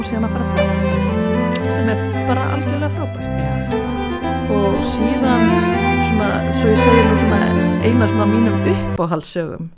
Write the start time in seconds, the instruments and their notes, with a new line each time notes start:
0.04 cello E2, viola G3, violin C5
0.57 violin D5
0.82 violin C5
0.96 violin B4
1.08 cello F2, viola A3, violin A4 D5
1.35 viola B3, violin B4
1.61 cello G2, viola C4, violin A4 E5
2.13 viola C4, violin G4 E5
2.40 violin C5
2.66 viola B3, violin D5
2.93 violin E5
3.18 cello C2, viola C4, violin E5
3.70 cello D2, viola B3, violin A4 G5
3.97 violin G4
4.10 violin F4
4.22 cello E2, viola C4, violin E4 G5
4.48 violin C4
4.71 cello D2, viola B3, violin D4
4.98 violin D4
5.23 cello F2, viola A3, violin E4 F5
5.49 violin F4
5.74 cello E2, viola B3, violin G4 G5
6.25 cello E2, viola C4, violin E5
6.76 violin B4 D5
7.03 violin A4
7.17 violin G4
7.26 cello F2, viola A3, violin F4 C5
7.56 violin D4
7.80 cello G2, viola G3, violin E4 C5
8.87 cello G2, viola G3, violin B4